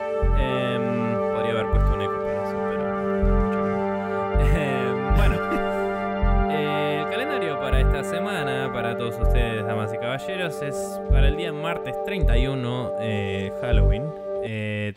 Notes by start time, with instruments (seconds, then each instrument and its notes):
Already playing: ambient pad G3 G4 A4 D5
0.22 analog synth bass F1
1.11 ambient pad F5
1.72 analog synth bass G1
3.22 analog synth bass F1
4.34 analog synth bass G1
5.10 analog synth bass G1
6.22 analog synth bass F1
7.72 analog synth bass G1
9.22 analog synth bass F1
11.10 analog synth bass G1
12.22 analog synth bass F1
13.72 analog synth bass G1